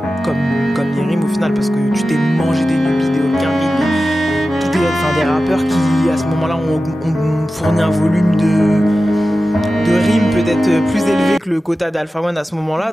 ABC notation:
X:1
M:4/4
L:1/16
Q:1/4=63
K:Abmix
V:1 name="Cello"
B,4 A,4 B,2 C4 D2 | E3 D F2 C6 z4 | A,8 B,4 C2 D2 |]
V:2 name="Grand piano" clef=bass
G,,2 D,2 G,2 D,2 G,2 G,,2 D,2 G,,2 | F,,2 D,2 F,,2 D,2 F,,2 C,2 E,2 =A,2 | [A,,,A,,] E, A,, E, A,, E, A,, E, [A,,,A,,] E, A,, E, A,, E, A,, E, |]